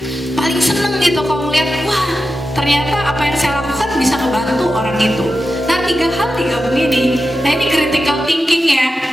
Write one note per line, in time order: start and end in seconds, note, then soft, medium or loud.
0.00 8.28 C2 medium
0.00 8.28 C3 medium
4.19 8.28 F4 medium
4.19 8.28 F5 medium
4.25 5.27 C5 loud
5.25 6.34 A#4 medium
6.33 7.34 C5 loud
7.32 8.28 C#5 loud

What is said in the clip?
paling seneng gitu kalau ngeliat wah ternyata apa yang saya lakukan bisa ngebantu orang itu. Nah tiga hal digabung ini. Nah ini critical thinking ya,